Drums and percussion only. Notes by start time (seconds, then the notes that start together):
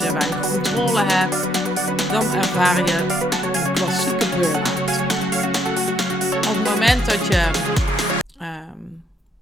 0.10 closed hi-hat
0.21 snare, closed hi-hat
0.32 closed hi-hat
0.43 open hi-hat
0.54 closed hi-hat
0.65 snare, closed hi-hat
0.77 closed hi-hat
0.88 open hi-hat
0.99 closed hi-hat
1.10 snare, closed hi-hat
1.21 closed hi-hat
1.32 open hi-hat
1.43 closed hi-hat
1.54 snare, closed hi-hat
1.65 closed hi-hat
1.76 open hi-hat
1.88 closed hi-hat
1.99 snare, closed hi-hat
2.10 closed hi-hat
2.21 open hi-hat
2.32 closed hi-hat
2.43 snare, closed hi-hat
2.54 closed hi-hat
2.65 open hi-hat
2.76 closed hi-hat
2.87 snare, closed hi-hat
2.99 closed hi-hat
3.10 open hi-hat
3.21 closed hi-hat
3.32 snare, closed hi-hat
3.43 closed hi-hat
3.54 open hi-hat
3.65 closed hi-hat
3.77 snare, closed hi-hat
3.88 closed hi-hat
3.99 open hi-hat
4.10 closed hi-hat
4.21 snare, closed hi-hat
4.32 closed hi-hat
4.43 open hi-hat
4.54 closed hi-hat
4.65 snare, closed hi-hat
4.77 closed hi-hat
4.88 open hi-hat
4.99 closed hi-hat
5.10 snare, closed hi-hat
5.21 closed hi-hat
5.32 open hi-hat
5.43 closed hi-hat
5.54 snare, closed hi-hat
5.65 closed hi-hat
5.77 open hi-hat
5.88 closed hi-hat
5.99 snare, closed hi-hat
6.10 closed hi-hat
6.21 open hi-hat
6.32 closed hi-hat
6.43 snare, closed hi-hat
6.54 closed hi-hat
6.65 open hi-hat
6.77 closed hi-hat
6.88 kick, snare, closed hi-hat
6.99 closed hi-hat
7.10 snare, open hi-hat
7.21 closed hi-hat
7.32 kick, snare, closed hi-hat
7.43 closed hi-hat
7.54 snare, open hi-hat
7.65 closed hi-hat
7.76 kick, snare, closed hi-hat
7.88 closed hi-hat, mid tom
7.99 snare, open hi-hat
8.10 closed hi-hat